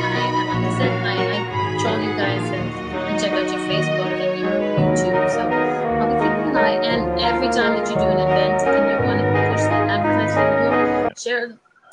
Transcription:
Already playing: B2 F#3 D#4 F4 F#4 B4
0.00 B5
0.15 D#3 B3 D#4 F#4 B4 D#5
0.32 F#4
0.49 A#1 A#2 F#4 C#5
0.64 A#3
0.81 F#3 C#4 F#4 A#4 F5
0.99 F#4
1.16 F#3 C#4 F#4 A#4 C#6
1.33 F#4 A#5
1.50 G#1 G#2 G#4 B5
1.67 D#3
1.85 F#3 D#4 G#4 B4
2.03 F#5
2.21 A#1 A#2 F3 D4 F4 G#4 A#4 F5
2.40 D4 G#4
2.56 D#2 D#3 F#4 D#5
2.74 F#3
2.93 F#3 D#4 F#4
3.13 D#4
3.32 F#3 D#4 F#4
3.50 F#4
3.68 D#2 D#3 D#5
3.85 F#3
4.03 F#3 D#4 F#4 C#5
4.23 D#4
4.42 F#3 G#3 D#4
4.60 F#4 B4
4.77 D#2 D#3 F#3 A#4
4.94 A#3
5.13 D#4 A#4 D#5 A#5
5.31 A#3 F#4
5.49 B3 D#4 G#4 A#4 D#5 A#5
5.68 D#4
5.84 D#2 D#3 A#3 F#4
6.02 A#3
6.20 G#3 D#4 A#4 D#5 A#5
6.38 F#4
6.55 F#3 D#4 A#4 D#5 A#5
6.72 D#4
6.88 D2 D3 F3 F4
7.05 D4
7.23 A#3 F4 A#4 F5 A#5
7.42 A#3
7.59 G#3 F4 A#4 F5 A#5
7.78 A#3
7.93 D#2 D#3 F#3 F#4
8.11 A#3
8.29 D#4 A#4 D#5 F#5
8.65 C#4 D#4 A#4 D#5 F#5
8.98 G#1 G#2 B3
9.15 D#3
9.34 G#3 D#4 G#4 D#5 G#5
9.53 D#4
9.70 D#4 F4 G#4 D#5 G#5
9.88 G#3
10.03 G#1 G#2 D#4 B4
10.21 D#3
10.36 G#3 C#4 D#4 G#4 A#4 D#5 G#5
10.54 D#4
10.70 B3 D#4 G#4 D#5 G#5
10.88 G#3
11.03 G1 G2 A#3 D#4

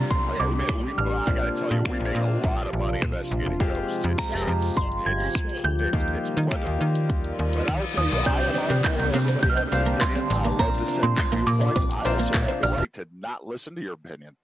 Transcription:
Already playing: C3 D3 G3 C4 D4 F4 G4 A#5, downlifter
0.10 C2 C6, kick
0.40 C2 D6
0.69 finger snap, kick
0.98 A1 F6
1.27 A#1 F3 A#3 C4 D4 F4, kick
1.71 A#2
1.85 A#3 C4 D4 F4, finger snap, kick
2.00 A#1
2.15 A#2
2.44 A#1, kick
2.73 A#1
3.02 A#2, finger snap, kick
3.31 A#1
3.46 E1
3.60 F1 G#3 C4 F4 G4, kick, closed hi-hat
3.75 closed hi-hat
4.04 F2, closed hi-hat
4.18 G#3 C4 F4 G4 A#5, finger snap, kick, closed hi-hat
4.33 F1, closed hi-hat
4.47 F2
4.62 closed hi-hat
4.77 G1 C6, kick, closed hi-hat
4.92 closed hi-hat
5.06 G1 G#6
5.20 closed hi-hat
5.35 finger snap, kick, closed hi-hat
5.49 closed hi-hat
5.64 D2 G6
5.79 closed hi-hat
5.93 D#2 D#3 G3 A#3 D#4 F4 G4, kick, closed hi-hat
6.08 closed hi-hat
6.37 D#3, closed hi-hat
6.51 A#3 D#4 F4 G4, finger snap, kick, closed hi-hat
6.66 D#2, closed hi-hat
6.81 D#3
6.95 closed hi-hat
7.10 D#2, kick, closed hi-hat, reverse cymbal
7.24 closed hi-hat
7.39 D#2
7.53 closed hi-hat
7.68 D#3, finger snap, kick, closed hi-hat
7.82 closed hi-hat
7.97 D#2 D#6
8.12 B1, closed hi-hat
8.26 C2 C3 D3 G3 C4 D4 G4 C5 D5 G6, kick, closed hi-hat, crash, tambourine, downlifter, shaker
8.41 closed hi-hat, tambourine, shaker
8.55 C4, open hi-hat, shaker
8.70 C3, muted clean electric guitar stroke, closed hi-hat, tambourine, shaker
8.84 G6, muted clean electric guitar stroke, kick, clap, closed hi-hat, tambourine, shaker
8.99 C2, closed hi-hat, shaker
9.13 C3 A#3, open hi-hat, tambourine, shaker
9.28 C4, closed hi-hat, tambourine, shaker
9.43 C2 G6, kick, closed hi-hat, tambourine, shaker
9.49 F6
9.57 C4 G6, closed hi-hat, shaker
9.72 C2 C4 D4 G4 C5 F5, muted clean electric guitar stroke, open hi-hat, tambourine, shaker
9.86 A#3, closed hi-hat, shaker
10.01 C6, kick, clap, closed hi-hat, tambourine, shaker
10.15 C4, closed hi-hat, shaker
10.30 A1, muted clean electric guitar stroke, open hi-hat, tambourine, shaker
10.44 A#3, closed hi-hat, tambourine, shaker
10.59 A#1 F3 A#3 C4 D4 F4 A#4 C5 A#5, kick, closed hi-hat, tambourine, shaker
10.74 closed hi-hat, tambourine, shaker
10.88 muted clean electric guitar stroke, open hi-hat, shaker
11.03 A#2 C4 C6, closed hi-hat, shaker
11.17 kick, clap, closed hi-hat, tambourine, shaker
11.32 A#1 A#3, closed hi-hat, shaker
11.46 A#2 D6, muted clean electric guitar stroke, open hi-hat, tambourine, shaker
11.61 D4, closed hi-hat, tambourine, shaker
11.76 A#1 C4, kick, closed hi-hat, tambourine, shaker
11.91 closed hi-hat, shaker
12.05 A#1 C4 D4 F4 A#4 C5, muted clean electric guitar stroke, open hi-hat, tambourine, shaker
12.19 A#3, closed hi-hat, tambourine, shaker
12.34 A#2, muted clean electric guitar stroke, kick, clap, closed hi-hat, tambourine, shaker
12.48 C4, closed hi-hat, shaker
12.63 A#1 D4 F6, open hi-hat, tambourine, shaker
12.77 E1, closed hi-hat, shaker

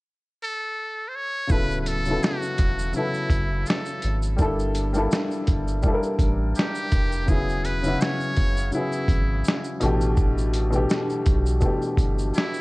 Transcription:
0.43 A4
1.08 C5
1.15 C#5
1.47 D1 C#3 F#3 B3 E4, kick, shaker
1.51 A4 B4
1.71 shaker
1.81 B4
1.86 A4, closed hi-hat, shaker
2.05 C#3 F#3 B3, shaker
2.10 E4 A4
2.22 F#4, snare, shaker
2.42 shaker
2.58 E1, kick, closed hi-hat, shaker
2.79 shaker
2.93 C#3 F#3 B3 E4, shaker
2.98 A4
3.14 shaker
3.30 F#1, kick, closed hi-hat, shaker
3.66 A4, shaker
3.70 snare
3.86 shaker
4.02 G#1, closed hi-hat, shaker
4.22 shaker
4.37 G1 G3 A#3 D4 E4, kick, shaker
4.42 A4
4.59 shaker
4.75 closed hi-hat, shaker
4.93 G3 A#3 D4 E4, shaker
4.98 A4
5.11 snare, shaker
5.31 shaker
5.47 G1, kick, closed hi-hat, shaker
5.68 shaker
5.82 G3 A#3 D4 E4, kick, shaker
5.88 A4
5.94 A#4
6.03 shaker
6.19 A1, kick, closed hi-hat, shaker
6.55 G4, shaker
6.59 snare
6.75 shaker
6.92 F1, kick, closed hi-hat, shaker
7.12 shaker
7.26 E1 C#3 F#3 B3 E4 G#4, kick, shaker
7.31 G#4
7.49 shaker
7.65 B4, closed hi-hat, shaker
7.82 C#3 F#3 B3 E4, shaker
7.87 F#4
8.01 C#5, snare, shaker
8.20 shaker
8.36 F#1, kick, closed hi-hat, shaker
8.57 shaker
8.71 C#3 F#3 B3 E4, shaker
8.76 G#4
8.92 shaker
9.08 G#1, kick, closed hi-hat, shaker
9.44 shaker
9.48 snare
9.64 shaker
9.80 A1 B2 E3 A3 D4, closed hi-hat, shaker
9.85 G4
10.01 shaker
10.17 A1, kick, shaker
10.38 shaker
10.54 closed hi-hat, shaker
10.70 B2 E3 A3 D4, shaker
10.75 G4
10.90 snare, shaker
11.10 shaker
11.26 B1, kick, closed hi-hat, shaker
11.46 shaker
11.60 B2 E3 A3 D4, kick, shaker
11.65 G4
11.82 shaker
11.97 G1, kick, closed hi-hat, shaker
12.18 shaker
12.34 E4, shaker
12.38 snare
12.54 shaker

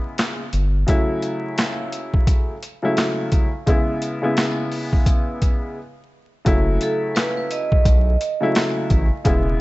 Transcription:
Already playing: C#3 G#3 B3 E4
0.18 snare, clap, closed hi-hat
0.53 G1, closed hi-hat
0.87 C#3 F#3 A3 E4, kick, closed hi-hat
1.22 closed hi-hat
1.58 snare, clap, closed hi-hat
1.92 closed hi-hat
2.14 kick
2.27 kick, closed hi-hat
2.63 closed hi-hat
2.82 C#3 F#3 A3 E4
2.97 snare, clap, closed hi-hat
3.32 kick, closed hi-hat
3.66 C#3 G#3 B3 E4, kick, closed hi-hat
4.02 closed hi-hat
4.22 C#3 G#3 B3 E4
4.37 snare, clap, closed hi-hat
4.72 open hi-hat
4.93 kick
5.06 kick, closed hi-hat
5.42 kick, closed hi-hat
6.45 F#1 C#3 F#3 A3 E4, kick, closed hi-hat
6.81 A4, closed hi-hat
7.15 B4, snare, clap, closed hi-hat
7.37 B4
7.51 D#5, closed hi-hat
7.72 kick
7.85 B1, kick, closed hi-hat
8.21 closed hi-hat
8.41 C#3 F#3 A3 E4
8.55 snare, clap, closed hi-hat
8.90 A1, kick, closed hi-hat
9.24 E1 C#3 G#3 B3 E4, kick, closed hi-hat

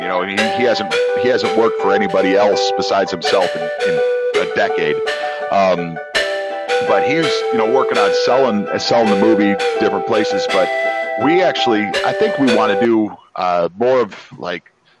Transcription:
Already playing: E5
0.01 E4 B4 E5 G5
0.18 E4 B4 G5
0.37 G4 B4 D5 G5 B5
0.71 B4 D5 G5 B5
0.90 B4 D5 B5
1.08 G4 B4 D5 G5 B5
1.43 A4 B4 D5 G5 B5
1.62 B4 D5 B5
1.79 G4 B4 D5 G5 B5
2.09 D5
2.16 B4 D5 G5 B5
2.34 B4 D5 B5
2.52 G4 B4 D5 G5 B5
2.88 B4 D5 G5 B5
3.06 B4 D5 B5
3.23 A4 D5 F#5
3.32 B4
3.40 D5
3.60 A4 D5 F#5
3.78 B4 D5 F#5
3.96 A4 D5 F#5
4.33 A4 D5 F#5
4.51 D5 F#5
4.69 A4 D5 F#5
5.05 A4 D5 F#5
5.23 D5 F#5
5.41 A4 D5 F#5
5.77 A4 D5 F#5
5.96 D5 F#5
6.14 E4 G4 B4 D5 E5 G5
6.50 E4 B4 E5 G5
6.68 E4 B4 G5
6.86 E4 G4 B4 E5 G5
7.22 E4 A4 B4 E5 G5
7.41 E4 B4 G5
7.58 E4 G4 B4 E5 G5
7.94 E4 B4 E5 G5
8.13 E4 B4 G5
8.30 E4 G4 B4 E5 G5
8.66 E4 B4 E5 G5
8.85 E4 B4 G5
9.03 E4 G4 B4 E5 G5
9.39 E4 B4 E5 G5
9.58 E4 A4 B4 G5
9.75 E4 G4 B4 E5 G5
10.12 E4 B4 E5 G5
10.30 E4 B4 G5
10.48 E4 G4 B4 E5 G5
10.84 E4 B4 E5 G5
11.03 E4 B4 G5
11.20 E4 G4 B4 E5 G5
11.56 E4 B4 E5 G5
11.75 E4 B4 G5
11.92 G4 B4 D5 G5 B5
12.28 B4 D5 G5 B5
12.47 B4 D5 B5
12.65 G4 B4 D5 G5 B5

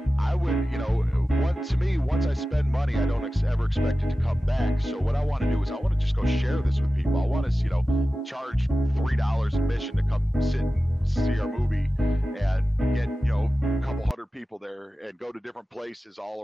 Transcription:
0.06 C#2
0.47 B1 C#4 E4 G#4
0.73 C#4 E4 G#4
0.88 A#1
1.13 B1
1.29 C#2 C#4 E4 G#4
1.56 C#4 E4 G#4
1.70 B1
2.11 C#2 C#4 E4 G#4
2.37 C#4 E4 G#4
2.53 C#2
2.94 G1 C#4 E4 G#4
3.18 C#4 E4 G#4
3.36 G#1
3.76 F#1 B3 D#4 G#4
4.02 B3 D#4 G#4
4.18 E1
4.42 F#1
4.59 G#1 B3 D#4 G#4
4.84 B3 D#4 G#4
5.00 F#1
5.40 G#1 B3 D#4 G#4
5.66 B3 D#4 G#4
5.83 G#1
6.22 C2 B3 D#4 G#4
6.48 B3 D#4 G#4
6.65 C#2
7.05 B1 C#4 E4 G#4
7.31 C#4 E4 G#4
7.47 A#1
7.72 B1
7.88 C#2 C#4 E4 G#4
8.13 C#4 E4 G#4
8.53 B1
8.69 C#2 C#4 E4 G#4
8.95 C#4 E4 G#4
9.11 C#2
9.52 G1 C#4 E4 G#4
9.77 C#4 E4 G#4
9.94 G#1
10.34 F#1 B3 D#4 G#4
10.59 B3 D#4 G#4
10.76 E1
11.00 F#1
11.16 G#1 B3 D#4 G#4
11.40 B3 D#4 G#4
11.58 F#1
11.99 G#1 B3 D#4 G#4
12.23 B3 D#4 G#4
12.41 G#1
12.79 C2 B3 D#4 G#4
13.05 B3 D#4 G#4
13.22 C#2
13.62 B1 C#4 E4 G#4
13.87 C#4 E4 G#4
14.05 A#1

